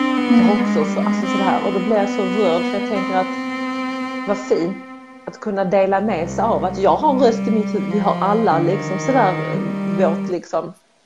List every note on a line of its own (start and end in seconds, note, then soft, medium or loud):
0.00 0.16 C4 medium
0.17 0.59 B3 medium
0.58 0.80 G#3 medium
0.81 1.03 G3 medium
1.03 1.25 G#3 medium
1.26 1.48 C4 medium
1.50 1.97 B3 medium
1.98 2.93 B3 medium
2.95 4.86 C4 medium
6.01 7.03 C2 medium
7.05 7.88 G3 medium
7.90 8.50 F3 medium
8.50 8.70 D3 medium
8.71 9.51 D#3 medium
9.53 10.32 G3 medium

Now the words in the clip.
Mm. Jag har också så, alltså sådär och då blir jag så rörd för jag tänker att vad fint att kunna dela med sig av att jag har en röst i mitt huvud, vi har alla liksom sådär eh, vårt liksom